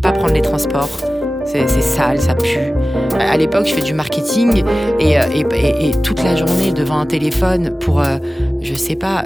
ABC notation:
X:1
M:4/4
L:1/8
Q:1/4=156
K:Cm
V:1 name="Felt piano"
[G,GBd]8 | [C,B,Ec]6- [C,B,Ec] [C,B,Ec] | [G,GBd]6- [G,GBd] [G,GBd] | [A,ABc]8 |
[C,CEB]8- | [C,CEB]8 |]
V:2 name="Grand piano"
[Gg] [B,B] [Dd] [Cc] z [Dd] [Cc] [Dd] | [Cc] [B,B] [Dd] [Cc] [B,B] [Dd] [Cc]2 | [Gg] [B,B] [Dd] [Cc] z [Dd] [Cc] [Dd] | [A,A] [B,B] [Dd] [Cc] [B,B] [Dd] [Cc]2 |
C6 z2 | z8 |]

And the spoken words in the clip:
pas prendre les transports. C'est sale, ça pue. À l'époque, je fais du marketing et, euh, et toute la journée devant un téléphone pour, euh, je sais pas,